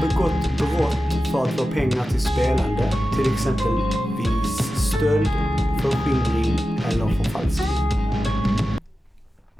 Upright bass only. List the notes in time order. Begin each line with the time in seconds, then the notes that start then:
Already playing: C#2
0.45 C#2
1.78 G#1
2.26 C#2
2.59 G#1
3.11 G#1
4.45 D#2
4.93 G#1
5.25 C#2
5.78 C#2
6.92 G#1
7.11 G#1
7.44 C#2
7.92 G#1
8.44 G#1